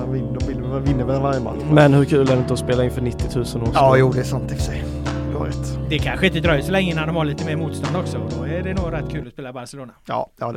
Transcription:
0.00 0.36 C2 loud
0.00 0.88 C3 medium
0.00 0.96 C3 medium
0.00 0.17 A3 medium
0.00 0.86 A3 medium
0.00 0.63 D4 medium
0.00 0.89 D4 medium
0.00 0.40 E4 medium
0.00 0.87 E4 medium
0.00 0.89 C5 medium
0.17 1.09 A3 medium
0.40 0.83 C#2 medium
0.40 1.12 E4 medium
0.40 kick medium
0.40 closed hi-hat medium
0.64 1.33 D4 medium
0.85 1.82 D2 loud
0.85 1.96 D3 medium
0.85 2.26 D3 medium
0.85 1.96 A3 medium
0.85 1.97 E4 medium
0.85 1.97 F#4 medium
0.85 1.98 C#5 medium
0.85 kick loud
0.85 closed hi-hat medium
1.09 1.55 F#3 medium
1.33 2.02 C#4 medium
1.33 closed hi-hat soft
1.56 2.48 F#3 medium
1.80 2.69 E2 medium
1.80 3.18 E4 medium
1.80 closed hi-hat medium
2.03 2.71 C#4 soft
2.24 3.35 D3 medium
2.24 4.62 D3 medium
2.24 3.36 A3 medium
2.24 3.36 E4 medium
2.24 3.37 F#4 medium
2.24 3.37 E5 medium
2.24 clap medium
2.24 closed hi-hat medium
2.50 2.95 F#3 medium
2.72 3.16 D2 medium
2.72 3.41 C#4 medium
2.72 closed hi-hat soft
2.96 3.75 F#3 medium
3.19 3.62 B1 medium
3.19 4.15 E4 medium
3.19 kick medium
3.19 closed hi-hat medium
3.42 3.75 C#4 medium
3.64 4.55 C2 loud
3.64 4.75 C3 medium
3.64 5.05 C3 medium
3.64 4.75 A3 medium
3.64 4.76 D4 medium
3.64 4.76 E4 medium
3.64 kick medium
3.64 closed hi-hat medium
3.68 3.73 B4 medium
3.74 4.80 C5 medium
3.89 4.35 A3 medium
4.12 4.82 D4 medium
4.12 closed hi-hat soft
4.36 5.29 A3 medium
4.59 5.55 D2 loud
4.59 5.99 E4 medium
4.59 kick medium
4.59 closed hi-hat medium
4.83 5.52 D4 soft
5.04 6.15 C3 medium
5.04 6.54 C3 medium
5.04 6.15 A3 medium
5.04 6.15 D4 medium
5.04 6.16 E4 medium
5.04 6.16 C5 medium
5.04 clap loud
5.04 closed hi-hat medium
5.30 5.75 A3 medium
5.52 5.95 C2 loud
5.52 6.22 D4 medium
5.52 closed hi-hat soft
5.76 6.68 A3 medium
5.99 6.41 C#2 medium
5.99 6.71 E4 medium
5.99 kick medium
5.99 closed hi-hat medium
6.22 6.91 D4 medium
6.44 7.34 D2 loud
6.44 7.54 D3 medium
6.44 7.84 D3 medium
6.44 7.55 A3 medium
6.44 7.55 E4 medium
6.44 7.55 F#4 medium
6.44 7.56 C#5 medium
6.44 kick medium
6.44 closed hi-hat medium
6.68 7.14 F#3 medium
6.91 7.59 C#4 medium
6.91 closed hi-hat medium
7.16 8.06 F#3 medium
7.38 8.27 F#2 medium
7.38 8.75 E4 medium
7.38 closed hi-hat medium
7.61 8.28 C#4 medium
7.84 8.94 D3 medium
7.84 9.23 D3 medium
7.84 8.94 A3 medium
7.84 8.95 E4 medium
7.84 8.95 F#4 medium
7.84 7.92 B4 medium
7.84 clap medium
7.84 closed hi-hat medium
7.94 8.99 C#5 medium
8.07 8.52 F#3 medium
8.30 8.73 E2 medium
8.30 8.99 C#4 medium
8.30 closed hi-hat soft
8.53 9.23 F#3 soft
8.75 9.20 B1 loud
8.75 9.23 E4 medium
8.75 kick medium
8.75 closed hi-hat medium
9.00 9.23 C#4 medium

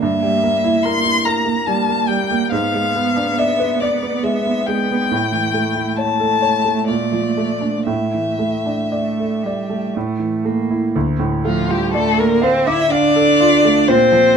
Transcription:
0.00 2.48 G2 medium
0.00 2.48 A#3 medium
0.00 0.85 E5 medium
0.23 0.55 G3 soft
0.43 0.76 A#3 soft
0.64 0.96 E4 medium
0.84 1.17 A#4 medium
0.84 1.26 C6 loud
1.04 1.38 E4 soft
1.25 1.59 A#4 medium
1.25 1.68 A#5 medium
1.45 1.79 A#3 soft
1.67 2.00 G3 medium
1.67 2.10 A5 medium
1.89 2.22 A#3 soft
2.08 2.43 G3 soft
2.08 2.51 G5 medium
2.31 2.52 A#3 medium
2.51 5.07 G#2 medium
2.51 5.06 B3 medium
2.51 3.40 F5 medium
2.74 3.08 G#3 soft
2.95 3.29 B3 soft
3.16 3.50 D4 soft
3.38 3.72 D5 medium
3.38 3.82 E5 medium
3.60 3.94 B4 soft
3.80 4.26 D5 medium
3.80 4.16 D5 medium
4.03 4.37 B3 soft
4.23 4.58 G#3 medium
4.23 4.68 E5 medium
4.46 4.80 B3 soft
4.67 5.02 G#3 medium
4.67 5.98 G5 medium
4.91 5.12 B3 soft
5.11 6.85 A2 medium
5.11 8.77 A3 medium
5.32 5.67 E3 soft
5.54 5.88 A3 soft
5.75 6.10 E4 soft
5.97 6.33 C#5 soft
5.97 6.87 A5 medium
6.20 6.56 A4 soft
6.42 6.79 C#5 soft
6.65 6.88 A3 soft
6.88 7.84 A#2 soft
6.88 7.85 D5 medium
7.13 7.52 F3 soft
7.37 7.77 A3 soft
7.61 7.87 D4 soft
7.87 9.91 A2 soft
7.87 9.91 E5 medium
8.14 8.55 E3 soft
8.39 8.81 A3 soft
8.66 9.07 D4 soft
8.90 9.45 A3 medium
8.90 9.34 D5 soft
9.19 9.60 A4 soft
9.43 9.96 G3 medium
9.43 9.86 D5 soft
9.70 9.95 A3 soft
9.94 10.93 A2 soft
9.94 10.47 A3 medium
10.19 10.60 E3 soft
10.45 10.85 A3 soft
10.45 10.95 A#3 medium
10.71 10.95 E4 soft
10.96 13.85 D2 medium
11.19 11.60 A2 medium
11.44 11.70 F3 medium
11.44 11.85 A3 soft
11.44 11.72 F4 medium
11.68 11.97 G3 medium
11.68 12.09 F4 medium
11.68 11.93 G4 medium
11.94 12.21 A3 medium
11.94 12.21 A4 medium
11.94 12.34 D5 medium
12.18 12.44 A#3 medium
12.18 12.58 A4 soft
12.18 12.45 A#4 medium
12.42 12.68 C4 medium
12.42 12.67 C5 medium
12.42 12.82 F5 medium
12.67 12.91 E4 medium
12.67 12.92 E5 loud
12.67 13.07 D6 medium
12.91 13.91 D4 medium
12.91 13.90 D5 loud
12.91 13.31 F5 medium
13.16 13.55 A4 medium
13.40 13.79 F4 medium
13.65 13.89 A3 medium
13.88 14.37 A#2 medium
13.88 14.37 C4 medium
13.88 14.37 C5 loud
14.12 14.37 F3 medium

